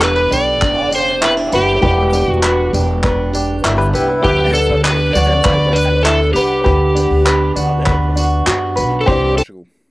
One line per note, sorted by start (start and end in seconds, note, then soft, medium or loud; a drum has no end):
0.00 0.28 E1 loud
0.00 1.78 G3 medium
0.00 1.51 B3 medium
0.00 0.30 D4 medium
0.00 0.61 D4 medium
0.00 1.79 E4 medium
0.00 0.16 G4 medium
0.00 0.15 A4 medium
0.00 0.31 B4 medium
0.00 0.48 D5 medium
0.00 1.80 D5 medium
0.00 clap loud
0.16 0.61 B4 soft
0.31 0.62 B1 medium
0.31 0.91 D4 medium
0.31 0.91 G4 medium
0.31 0.95 D5 loud
0.31 tambourine medium
0.61 1.49 E1 medium
0.61 1.21 D4 medium
0.61 kick loud
0.61 clap medium
0.91 2.13 D4 medium
0.91 2.73 G4 medium
0.91 tambourine medium
0.95 1.22 C5 loud
1.21 1.37 C4 medium
1.21 3.04 E4 medium
1.21 1.33 B4 medium
1.21 clap loud
1.37 2.41 D4 medium
1.52 1.81 F#1 medium
1.52 1.82 B3 medium
1.52 2.31 G4 medium
1.52 1.83 B4 medium
1.52 tambourine medium
1.81 2.25 E1 loud
1.81 4.20 G3 medium
1.81 2.12 B3 medium
1.81 4.21 E4 medium
1.81 2.43 G4 medium
1.81 2.43 B4 medium
1.81 kick loud
1.86 4.22 D5 medium
2.12 3.93 B3 medium
2.12 2.74 D4 medium
2.12 tambourine medium
2.28 2.70 E1 loud
2.28 2.71 F#4 medium
2.43 3.03 D4 medium
2.43 3.04 B4 medium
2.43 clap loud
2.73 3.60 E1 loud
2.73 3.34 D4 medium
2.73 3.33 G4 medium
2.73 tambourine medium
3.03 3.63 D4 medium
3.03 3.64 B4 medium
3.03 kick loud
3.03 clap medium
3.33 4.23 D4 medium
3.33 5.14 G4 medium
3.33 tambourine medium
3.64 3.92 G1 loud
3.64 4.84 D4 medium
3.64 3.93 E4 medium
3.64 clap loud
3.78 3.93 G4 medium
3.78 3.93 B4 medium
3.93 4.24 C2 medium
3.93 4.53 B3 medium
3.93 4.08 E4 medium
3.93 4.09 G4 medium
3.93 4.24 B4 medium
3.93 tambourine medium
4.09 4.38 E4 medium
4.22 4.66 D2 loud
4.22 6.61 G3 medium
4.22 4.53 G4 medium
4.22 4.82 B4 medium
4.22 6.62 F#5 medium
4.22 kick loud
4.26 6.63 B4 medium
4.53 6.34 B3 medium
4.53 5.14 D4 medium
4.53 4.84 A4 medium
4.53 tambourine medium
4.70 5.11 D2 medium
4.83 5.44 D4 medium
4.83 5.43 B4 medium
4.83 5.13 B4 medium
4.83 clap loud
5.13 5.43 D2 medium
5.13 5.75 D4 medium
5.13 5.75 F#4 medium
5.13 5.76 D5 loud
5.13 tambourine medium
5.44 6.32 D2 medium
5.44 6.05 D4 medium
5.44 6.35 B4 medium
5.44 kick loud
5.44 clap medium
5.73 6.94 D4 medium
5.73 6.05 B4 medium
5.73 tambourine medium
6.03 7.26 D4 medium
6.03 6.19 E4 medium
6.03 6.33 A4 loud
6.03 clap loud
6.33 6.63 C2 medium
6.33 6.95 B3 medium
6.33 7.52 G4 medium
6.33 6.63 B4 medium
6.33 tambourine medium
6.64 7.08 D2 loud
6.64 8.46 G4 medium
6.64 9.03 G4 medium
6.64 7.24 B4 medium
6.64 9.05 B4 medium
6.64 9.04 F#5 medium
6.64 kick loud
6.95 8.76 B3 medium
6.95 7.55 D4 medium
6.95 tambourine medium
7.10 7.53 D2 medium
7.25 7.87 D4 medium
7.25 7.84 B4 medium
7.25 clap loud
7.56 8.43 D2 medium
7.56 8.15 D4 medium
7.56 8.16 F#4 medium
7.56 tambourine medium
7.86 8.47 D4 medium
7.86 8.75 B4 medium
7.86 kick loud
7.86 clap medium
8.16 9.37 D4 medium
8.16 9.14 F#4 medium
8.16 tambourine medium
8.46 8.80 F#2 medium
8.46 9.41 D4 medium
8.46 9.13 F#4 medium
8.46 clap loud
8.76 9.06 B1 medium
8.76 9.14 B3 medium
8.76 9.07 B4 medium
8.76 tambourine medium
9.01 9.08 A4 medium
9.06 9.44 C2 loud
9.06 9.44 E3 medium
9.06 9.44 C4 medium
9.06 9.44 E4 medium
9.06 9.44 G4 medium
9.06 9.38 G4 medium
9.06 9.44 C5 medium
9.06 kick loud
9.11 9.44 D5 medium
9.37 9.44 C4 medium
9.37 9.44 D4 medium
9.37 9.44 A4 medium
9.37 tambourine medium